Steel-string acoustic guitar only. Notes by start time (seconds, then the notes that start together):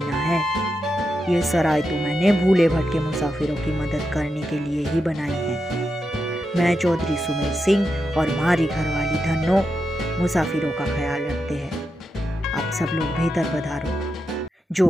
0.12 D3 A3 C4 F#4 A4
0.55 D3 A3 C4 F#4 A4
0.98 D3 A3 C4 F#4 A4
1.40 D3 A3 C4 F#4 A4
1.84 D#3 F#3 C4 D#4 A4
2.26 D#3 F#3 C4 D#4 A4
2.69 D#3 F#3 C4 D#4 A4
3.12 D#3 F#3 C4 D#4 A4
3.56 E3 G3 C#4 E4 A4
3.98 E3 G3 C#4 E4 A4
4.42 E3 G3 C#4 E4 A4
4.84 E3 G3 C#4 E4 A4
5.27 B2 F#3 A3 D4 F#4
5.70 B2 F#3 A3 D4 F#4
6.12 B2 F#3 A3 D4 F#4
6.56 B2 F#3 A3 D4 F#4
6.99 E3 B3 D4 G#4
7.42 E3 B3 D4 G#4
7.85 E3 B3 D4 G#4
8.27 E3 B3 D4 G#4
8.70 E3 G3 C#4 E4 A4
9.13 E3 G3 C#4 E4 A4
9.56 E3 G3 C#4 E4 A4
9.99 E3 G3 C#4 E4 A4
10.42 E3 B3 D4 G#4
10.85 E3 B3 D4 G#4
11.29 E3 B3 D4 G#4
11.71 E3 B3 D4 G#4
12.15 E3 G3 C#4 E4 A4
12.57 E3 G3 C#4 E4 A4
13.00 E3 G3 C#4 E4 A4
13.43 E3 G3 C#4 E4 A4
13.84 D3 A3 C4 F#4 A4
14.28 D3 A3 C4 F#4 A4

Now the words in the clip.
ना है। ये सराय तो मैंने भूले भटके मुसाफिरों की मदद करने के लिए ही बनाई है। मैं चौधरी सुमेर सिंह और मारी घरवाली धन्नो मुसाफिरों का ख्याल रखते हैं। आप सब लोग बेहतर पधारो। जो